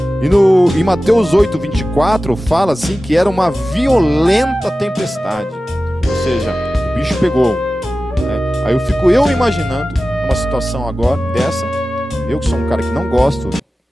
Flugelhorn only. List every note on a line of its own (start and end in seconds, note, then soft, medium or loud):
0.00 0.33 C5 medium
0.32 0.52 A#4 medium
0.51 0.88 G#4 medium
0.86 1.03 A4 medium
1.04 1.23 C5 medium
1.21 1.41 D#5 medium
1.40 1.56 C5 medium
1.57 1.76 C5 medium
1.75 2.10 G#4 medium
3.21 3.36 A#4 medium
3.39 3.57 C5 medium
3.56 3.74 C#5 medium
3.72 3.92 D#5 medium
3.90 4.24 E5 loud
4.25 4.63 G5 loud
4.61 4.99 D#5 medium
4.97 5.17 E5 medium
5.16 5.36 D#5 medium
5.34 5.51 C5 medium
5.52 6.00 A#4 medium
6.07 6.45 C5 medium
6.43 7.15 D#5 loud
7.14 7.86 C5 loud
7.84 8.14 G#4 medium
8.12 8.22 D5 medium
8.21 8.90 D#5 loud
8.91 9.23 D#5 loud
9.26 9.93 F5 loud
9.99 10.73 D#5 loud
11.04 12.14 C#5 loud
12.12 12.49 C5 medium
12.47 13.60 A#4 medium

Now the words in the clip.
E no, em Mateus 8, 24, fala assim que era uma violenta tempestade. Ou seja, o bicho pegou. Né? Aí eu fico eu me imaginando numa situação agora dessa, eu que sou um cara que não gosto